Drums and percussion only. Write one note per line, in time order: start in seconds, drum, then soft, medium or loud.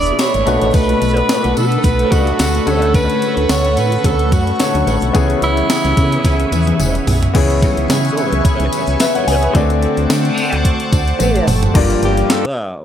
0.07 closed hi-hat soft
0.19 snare loud
0.19 closed hi-hat medium
0.19 tambourine medium
0.34 closed hi-hat soft
0.46 closed hi-hat medium
0.46 tambourine soft
0.62 closed hi-hat medium
0.74 kick loud
0.74 closed hi-hat medium
0.74 tambourine soft
0.89 closed hi-hat medium
1.02 closed hi-hat medium
1.02 tambourine soft
1.17 closed hi-hat medium
1.29 snare loud
1.29 closed hi-hat medium
1.29 tambourine medium
1.44 closed hi-hat soft
1.57 closed hi-hat medium
1.57 tambourine soft
1.72 closed hi-hat medium
1.84 kick medium
1.84 closed hi-hat medium
1.84 tambourine soft
1.99 closed hi-hat soft
2.12 kick medium
2.12 closed hi-hat medium
2.12 tambourine soft
2.27 closed hi-hat soft
2.39 snare loud
2.39 closed hi-hat medium
2.39 tambourine medium
2.55 closed hi-hat medium
2.67 closed hi-hat medium
2.67 tambourine soft
2.82 closed hi-hat medium
2.94 kick loud
2.94 closed hi-hat medium
2.94 tambourine soft
3.10 closed hi-hat medium
3.22 closed hi-hat medium
3.22 tambourine soft
3.37 closed hi-hat medium
3.49 snare loud
3.49 closed hi-hat medium
3.49 tambourine medium
3.65 closed hi-hat soft
3.77 closed hi-hat medium
3.77 tambourine soft
3.92 closed hi-hat medium
4.04 kick medium
4.04 closed hi-hat medium
4.04 tambourine soft
4.19 closed hi-hat soft
4.32 kick loud
4.32 closed hi-hat medium
4.32 tambourine soft
4.47 closed hi-hat soft
4.60 snare loud
4.60 closed hi-hat medium
4.60 tambourine medium
4.75 closed hi-hat medium
4.87 closed hi-hat medium
4.87 tambourine soft
5.02 closed hi-hat medium
5.15 kick loud
5.15 closed hi-hat medium
5.15 tambourine soft
5.30 closed hi-hat medium
5.42 closed hi-hat medium
5.42 tambourine soft
5.57 closed hi-hat medium
5.70 snare loud
5.70 closed hi-hat medium
5.70 tambourine medium
5.85 closed hi-hat soft
5.97 kick loud
5.97 closed hi-hat medium
5.97 tambourine soft
6.12 closed hi-hat medium
6.25 kick medium
6.25 snare medium
6.25 closed hi-hat medium
6.25 tambourine soft
6.40 closed hi-hat soft
6.52 closed hi-hat medium
6.52 high tom medium
6.52 tambourine soft
6.67 closed hi-hat soft
6.67 high tom medium
6.80 closed hi-hat medium
6.80 mid tom medium
6.80 tambourine medium
6.95 closed hi-hat medium
7.07 floor tom loud
7.07 open hi-hat medium
7.07 tambourine soft
7.23 closed hi-hat medium
7.23 floor tom medium
7.35 kick loud
7.35 closed hi-hat medium
7.35 crash medium
7.35 tambourine soft
7.50 closed hi-hat medium
7.62 kick medium
7.62 closed hi-hat medium
7.62 tambourine soft
7.77 closed hi-hat soft
7.90 snare loud
7.90 closed hi-hat medium
7.90 tambourine medium
8.05 closed hi-hat soft
8.17 closed hi-hat medium
8.17 tambourine soft
8.33 closed hi-hat medium
8.45 kick loud
8.45 closed hi-hat medium
8.45 tambourine soft
8.60 closed hi-hat soft
8.73 closed hi-hat medium
8.73 tambourine soft
8.87 closed hi-hat soft
9.00 snare loud
9.00 closed hi-hat medium
9.00 tambourine medium
9.15 closed hi-hat medium
9.28 open hi-hat medium
9.28 tambourine soft
9.43 closed hi-hat medium
9.55 kick loud
9.55 closed hi-hat medium
9.55 tambourine soft
9.70 closed hi-hat medium
9.83 closed hi-hat medium
9.97 closed hi-hat medium
10.10 snare loud
10.10 closed hi-hat medium
10.10 tambourine medium
10.25 closed hi-hat soft
10.37 closed hi-hat medium
10.37 tambourine soft
10.53 closed hi-hat medium
10.65 kick loud
10.65 closed hi-hat loud
10.80 closed hi-hat soft
10.93 kick loud
10.93 closed hi-hat medium
10.93 tambourine soft
11.08 closed hi-hat soft
11.20 closed hi-hat medium
11.20 high tom medium
11.20 tambourine medium
11.36 closed hi-hat medium
11.47 mid tom medium
11.47 open hi-hat medium
11.47 tambourine soft
11.63 closed hi-hat medium
11.63 floor tom medium
11.75 kick loud
11.75 closed hi-hat medium
11.75 crash loud
11.90 closed hi-hat medium
12.03 closed hi-hat medium
12.17 closed hi-hat medium
12.30 snare loud
12.30 closed hi-hat medium
12.30 tambourine medium